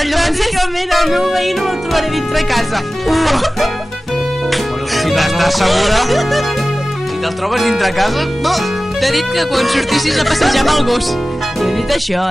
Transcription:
0.92 D#5
1.06 D#2 D#3 G#3 C#4 F#4 C#5, kick, ride
1.56 D#3 G#3 C#4 F4 F#4 G#4 A#4, snare, hi-hat pedal, ride
1.90 A#2 F#4 G#4 C#5 F5 G#5, kick, ride
2.06 A#1 D#3 G#3 C#4 F#4
2.56 D#3 G#3 C#4 F#4, snare, hi-hat pedal, ride
2.92 F#4, snare, ride
3.07 G#1 G#3 B3 F#4 G#4 A#4 B4 F#5 A#5, kick, ride
3.56 G#3 B3 F#4 G#4 A#4 B4 F#5 G#5, snare, hi-hat pedal, ride
3.92 B4, ride
4.06 C#2 C#3 B3 F4 A#4 B4, kick, ride
4.41 B3 D#4 F4 A#4
4.58 C#3 B3 F4 G#4 A#4, snare, hi-hat pedal, ride
4.91 A#3 C#4 F4 G#4 D#5
5.07 F#2 F#3 A#3 F4 G#4 C#5, kick, ride
5.56 F#3 A#3 F4 G#4 A#4, snare, hi-hat pedal, ride
5.91 F#4 G#4 A#4 F5 G#5, muted upright bass stroke, kick, ride
6.05 C#2 F#3 A#3 C#4 F4 G#4
6.41 F#4 A#4 F5 G#5
6.56 C#3 F#3 A#3 F4 G#4, snare, hi-hat pedal, ride
6.92 F#4, ride
7.06 F#2 F#3 A#3 E4 G#4, kick, ride
7.57 F#3 A#3 E4 F#4 G#4 A#4 E5 G#5, snare, hi-hat pedal, ride
7.92 B4, ride
8.07 C#2 F#3 A#3 C#4 E4 G#4 A#4, kick, ride
8.55 F#2 F#3 A#3 E4 F#4 G#4 A#4 E5 G#5, snare, hi-hat pedal, ride
8.91 C#5, kick, ride
9.06 B1 B2 F#3 A#3 D#4 B4, kick, ride
9.57 B2 F#3 A#3 D#4 A#4, snare, hi-hat pedal, ride
9.90 C2 F#4 G#4 B4 D#5 A#5, snare, ride
10.05 F#1 B2 F#3
10.10 A#3 D#4
10.40 A#3 C#4 D#4 F#4
10.55 E1 B2 F#3 A#3 D#4, snare, hi-hat pedal, ride
10.91 F4, ride
11.06 F1 F3 B3 D#4 F4 G#4, kick, ride
11.40 F4 B4 D#5 G#5
11.55 F3 B3 D#4 F4 G#4, snare, hi-hat pedal, ride
11.59 G#4
11.90 B4, ride

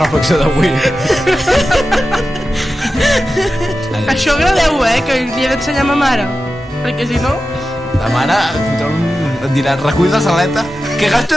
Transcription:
Already playing: E3 B3 E4 G4
0.13 C3 C4 E4 G4 E5, frame drum
0.39 C5
0.61 D5
0.86 B4, frame drum
1.08 C4 G4 C5, frame drum
1.45 E5
1.54 D3 A3 F#4 D5, frame drum
2.27 frame drum
2.51 frame drum
2.94 A2 A3 C4 E4 E5, frame drum
3.21 B3
3.44 A3 D5
3.68 frame drum
3.91 A3 C5
4.27 A4
4.34 E3 B3 E4 G4 B4
4.38 frame drum
4.61 D4
4.85 E4 G4
5.08 A4, frame drum
5.27 C3 B3 E4 G4 E5
5.31 C3 E4
5.55 F#4
5.74 B2 B3 D4 F#4 F#5, frame drum
5.78 D4
6.23 B3 G4 E5
6.46 F#4, frame drum
6.70 D3 B3 D5
7.06 B4
7.13 C3 C4 E4, frame drum
7.17 C5
7.39 F#4
7.62 E4 G4
7.85 frame drum
8.06 B2 D4 E4 C5 E5
8.31 C4
8.51 A2 A3 C4 E4, frame drum
8.55 A2 A4 E5
9.01 F#4 D5
9.24 E4, frame drum
9.46 C3 E4 C5
9.83 A4
9.90 D3 A3 D4 F#4, frame drum
9.94 D4 A4
10.16 D4
10.40 F#4
10.62 E4, frame drum
10.81 A3 D4 F#4
10.87 D5

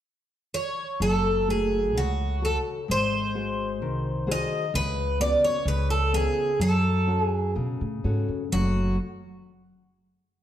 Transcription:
0.54 C#5
1.00 F#1 F#3 A4
1.48 A3 F#4 G#4
1.95 C#2 C#3 F#4
2.42 F#4 A4
2.88 G#1 G#3 C5
3.35 F#4 G#4 C5
3.82 C2 D#3
4.27 F#4 G#4 C5
4.32 D#5
4.74 C#2 C#3 B4
5.20 B3 C#4 F#4 D5
5.44 C#5
5.65 C#2 C#3 B4
5.90 A4
6.13 B3 C#4 F4 G#4
6.60 F#2 F#3 A4
7.07 C#4 F#4 A4
7.22 G#4
7.55 B2 C#3
7.81 A2
8.04 G#2 C#4 F#4 A4
8.29 F#2
8.52 F#1 F#2 C#3 F#3 A3 C#4 F#4

